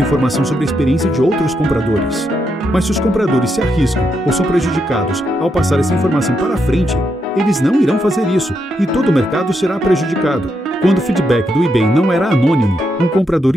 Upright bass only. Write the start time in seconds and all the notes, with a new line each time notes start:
Already playing: B1
0.67 E2
1.64 C#2
2.63 C#2
3.62 B1
4.61 E2
5.58 F#2
6.56 B1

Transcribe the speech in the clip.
informação sobre a experiência de outros compradores. Mas se os compradores se arriscam ou são prejudicados ao passar essa informação para frente, eles não irão fazer isso e todo o mercado será prejudicado. Quando o feedback do eBay não era anônimo, um comprador